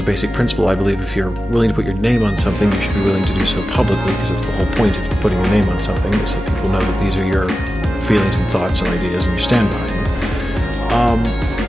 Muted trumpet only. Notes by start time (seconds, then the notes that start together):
Already playing: G#4
0.17 A#4
2.04 D#5
2.39 C5
2.73 D#5
2.90 C#5
3.75 C5
4.43 A#4
5.12 G#4
5.45 A#4
7.50 D#5
7.84 C5
8.18 D#5
8.35 C#5
8.53 C5
8.87 A#4
9.21 A#4
9.38 C#5
9.72 C#5
9.89 D#5
10.06 C5
10.40 C#5
10.57 A#4
10.91 C5
11.25 C#5
11.59 F5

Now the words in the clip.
a basic principle, I believe if you're willing to put your name on something, you should be willing to do so publicly because that's the whole point of putting your name on something is so people know that these are your feelings and thoughts and ideas and you stand behind them. Um,